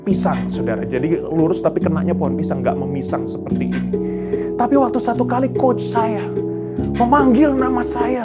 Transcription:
0.10 1.78 B1 soft
0.53 0.92 E4 soft
0.53 0.92 A4 soft
0.96 1.35 F#4 soft
0.96 1.35 A4 soft
1.39 1.77 E4 soft
1.39 1.78 A4 soft
1.82 2.49 F#2 soft
2.24 2.62 E4 soft
2.24 2.62 A4 soft
2.68 3.05 F#4 soft
2.68 3.05 A4 soft
3.08 3.46 E4 soft
3.08 3.47 A4 soft
3.51 5.11 B1 soft
3.93 4.30 E4 soft
3.93 4.29 G#4 soft
4.32 4.69 E4 soft
4.32 4.69 G#4 soft
4.74 5.11 E4 soft
4.74 5.11 G#4 soft
5.14 5.80 B2 soft
5.55 5.92 E4 soft
5.55 5.92 G#4 soft
5.96 6.33 E4 soft
5.96 6.33 G#4 soft
6.36 6.73 E4 soft
6.36 6.74 G#4 soft
6.78 8.15 C#2 soft
7.19 7.56 D#4 soft
7.19 7.56 G#4 soft
7.58 7.96 E4 soft
7.58 7.96 G#4 soft
8.00 8.15 D#4 soft
8.00 8.15 G#4 soft

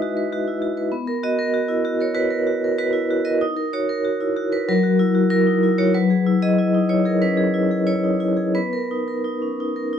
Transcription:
0.00 0.95 G#3 medium
0.00 0.96 D#4 medium
0.00 0.48 E4 medium
0.00 0.02 F#4 medium
0.00 0.26 F#4 medium
0.00 0.17 B4 medium
0.00 0.62 D#5 medium
0.00 0.95 E5 medium
0.17 0.41 B4 medium
0.33 0.56 F#4 medium
0.48 0.62 E4 soft
0.62 0.87 F#4 medium
0.77 0.93 B4 medium
0.92 2.13 B3 medium
1.07 1.33 A#4 medium
1.23 1.49 F#4 medium
1.23 2.01 D#5 medium
1.39 1.64 A#4 medium
1.54 1.79 F#4 medium
1.68 1.85 E4 medium
1.85 2.10 F#4 medium
2.01 2.26 A#4 soft
2.01 2.17 C#5 medium
2.15 2.41 F#4 medium
2.15 2.77 B4 loud
2.30 2.57 A#4 medium
2.47 2.73 F#4 medium
2.64 2.89 A#4 medium
2.79 3.04 F#4 medium
2.79 3.26 B4 medium
2.93 3.10 E4 medium
3.10 3.36 F#4 medium
3.25 3.42 A#4 medium
3.25 3.42 D#5 medium
3.41 4.65 D#4 medium
3.57 3.83 A#4 medium
3.73 3.99 F#4 medium
3.73 4.53 C#5 medium
3.89 4.15 A#4 medium
4.05 4.31 F#4 medium
4.21 4.37 E4 soft
4.37 4.62 F#4 medium
4.52 4.68 A#4 medium
4.52 4.69 B4 medium
4.69 5.91 F#3 medium
4.69 5.29 A#4 medium
4.83 5.09 F#4 medium
4.99 5.25 E4 medium
5.15 5.41 F#4 medium
5.30 5.56 E4 medium
5.30 5.78 A#4 medium
5.47 5.63 D#4 medium
5.63 5.88 E4 medium
5.78 5.95 F#4 medium
5.78 5.95 C#5 medium
5.94 7.19 F#3 medium
5.94 6.43 B4 medium
6.10 6.36 G#4 medium
6.26 6.52 E4 medium
6.42 6.68 G#4 medium
6.42 6.91 D#5 loud
6.59 6.84 E4 medium
6.74 6.90 D#4 medium
6.89 7.16 E4 medium
6.89 7.06 C#5 medium
7.05 7.32 G#4 medium
7.05 7.22 A#4 medium
7.22 7.48 C#4 medium
7.22 7.88 B4 medium
7.37 7.65 G#4 medium
7.54 7.81 E4 medium
7.71 7.98 G#4 medium
7.87 8.15 E4 medium
7.87 8.56 C#5 medium
8.04 8.22 D#4 soft
8.20 8.49 E4 medium
8.37 8.55 G#4 medium
8.55 9.90 B3 medium
8.55 9.98 B4 medium
8.73 9.01 A#4 medium
8.91 9.19 D#4 medium
9.08 9.36 A#4 soft
9.24 9.53 D#4 soft
9.42 9.60 C#4 soft
9.60 9.88 D#4 soft
9.76 9.98 A#4 soft
9.93 9.98 D#4 soft

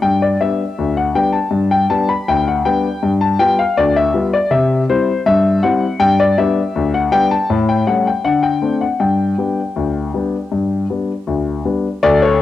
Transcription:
0.02 0.34 G2 medium
0.02 0.21 G5 medium
0.22 0.40 D5 medium
0.41 0.61 G3 soft
0.41 0.61 B3 soft
0.41 0.62 D4 soft
0.41 0.94 E5 medium
0.79 1.10 D2 medium
0.97 1.15 F#5 medium
1.15 1.36 G3 soft
1.15 1.36 B3 soft
1.15 1.36 D4 soft
1.15 1.34 G5 medium
1.33 1.63 A5 medium
1.51 1.83 G2 medium
1.71 1.90 G5 medium
1.90 2.11 G3 soft
1.90 2.11 B3 soft
1.90 2.11 D4 soft
1.90 2.09 A5 medium
2.09 2.27 B5 medium
2.28 2.60 D2 medium
2.28 2.47 G5 medium
2.48 2.66 F#5 medium
2.65 2.86 G3 soft
2.65 2.86 B3 soft
2.65 2.86 D4 soft
2.65 3.10 G5 medium
3.03 3.34 G2 medium
3.21 3.40 A5 medium
3.39 3.60 G3 soft
3.39 3.60 B3 soft
3.39 3.60 F4 medium
3.39 3.58 G5 medium
3.59 3.77 F5 medium
3.77 4.09 D2 medium
3.77 3.96 D5 medium
3.97 4.26 E5 medium
4.14 4.35 G3 soft
4.14 4.35 B3 soft
4.14 4.35 F4 medium
4.33 4.52 D5 medium
4.51 4.83 C3 medium
4.51 4.81 E5 medium
4.90 5.10 G3 soft
4.90 5.10 C4 soft
4.90 5.10 E4 medium
4.90 5.19 C5 medium
5.26 5.58 G2 medium
5.26 5.62 E5 medium
5.63 5.84 G3 medium
5.63 5.84 C4 medium
5.63 5.85 E4 medium
5.63 5.99 F#5 medium
6.00 6.32 G2 medium
6.00 6.19 G5 medium
6.20 6.38 D5 medium
6.38 6.58 G3 medium
6.38 6.59 B3 soft
6.38 6.59 D4 medium
6.38 6.91 E5 medium
6.75 7.07 D2 medium
6.94 7.13 F#5 medium
7.11 7.32 G3 medium
7.11 7.33 B3 medium
7.11 7.33 D4 medium
7.11 7.31 G5 medium
7.31 7.61 A5 medium
7.50 7.82 A2 medium
7.69 7.87 G5 medium
7.87 8.08 G3 soft
7.87 8.08 A3 soft
7.87 8.08 C#4 soft
7.87 8.06 F#5 medium
8.07 8.25 G5 medium
8.24 8.57 D3 medium
8.24 8.44 F#5 medium
8.43 8.73 G5 medium
8.62 8.83 A3 soft
8.62 8.83 C4 soft
8.62 8.84 D4 soft
8.81 9.00 F#5 medium
9.00 9.33 G2 medium
9.00 10.82 G5 medium
9.38 9.59 G3 soft
9.38 9.59 B3 soft
9.38 9.60 D4 soft
9.76 10.08 D2 medium
10.14 10.35 G3 soft
10.14 10.36 B3 soft
10.14 10.36 D4 soft
10.52 10.84 G2 medium
10.90 11.11 G3 soft
10.90 11.11 B3 soft
10.90 11.11 D4 soft
11.27 11.60 D2 medium
11.65 11.86 G3 soft
11.65 11.86 B3 soft
11.65 11.86 D4 soft
12.03 12.35 D2 medium
12.03 12.35 D3 medium
12.03 12.21 A4 medium
12.03 12.22 D5 medium
12.22 12.41 A4 medium
12.22 12.41 C#5 medium

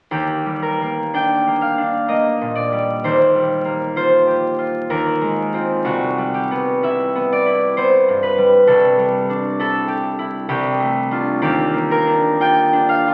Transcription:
0.11 3.03 D#2 soft
0.11 4.02 G4 medium
0.46 2.71 G3 soft
0.62 4.52 A#4 soft
0.82 1.46 A#3 soft
1.14 1.77 D4 soft
1.14 4.96 G5 medium
1.47 2.07 A#3 soft
1.61 2.43 F5 medium
1.78 3.08 D4 soft
2.08 3.64 A#3 soft
2.08 5.88 D#5 medium
2.41 3.08 A#2 soft
2.55 3.07 D5 medium
2.72 3.34 G3 soft
3.04 4.89 D#2 soft
3.04 3.95 C5 medium
3.35 4.96 G3 soft
3.65 5.89 A#3 soft
3.96 4.57 F4 soft
3.96 7.76 C5 medium
4.27 4.95 G4 soft
4.58 5.53 F4 soft
4.90 5.88 D#2 soft
4.90 5.88 A#4 medium
5.21 5.88 G#3 soft
5.54 9.44 C4 soft
5.54 5.89 F4 soft
5.84 8.66 C2 soft
5.84 6.69 F#4 medium
6.18 8.37 G3 soft
6.34 9.87 G4 soft
6.51 7.14 B3 soft
6.83 7.45 E4 soft
6.83 10.52 E5 medium
7.15 7.76 B3 soft
7.32 8.09 D5 medium
7.46 9.58 E4 soft
7.77 8.71 B3 soft
7.77 11.45 C5 medium
8.08 8.71 G2 soft
8.23 8.71 B4 medium
8.38 8.97 G3 soft
8.67 10.48 C2 soft
8.67 9.59 A4 medium
8.98 12.88 G3 soft
9.30 11.10 D4 soft
9.59 10.18 E4 soft
9.59 11.47 A4 medium
9.88 10.48 G4 soft
10.19 10.53 E4 soft
10.49 11.45 C2 medium
10.49 11.41 G4 medium
10.80 11.46 A3 soft
11.11 12.06 D4 soft
11.11 12.39 F4 soft
11.42 13.13 D#2 medium
11.42 13.13 G4 medium
11.74 13.13 A#3 soft
11.91 13.13 A#4 medium
12.07 12.72 D4 soft
12.40 13.06 F4 soft
12.40 13.13 G5 medium
12.73 13.13 D4 soft
12.89 13.13 F5 medium
13.08 13.13 F4 soft

